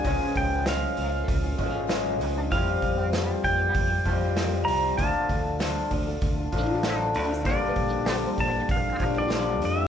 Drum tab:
HH |oooooooo|oooooooo|oooooooo|oooooooo|
SD |--o---o-|--o---o-|--o---o-|--o---o-|
BD |oo--oo--|oo-ooo--|oo-ooo--|oo-ooo--|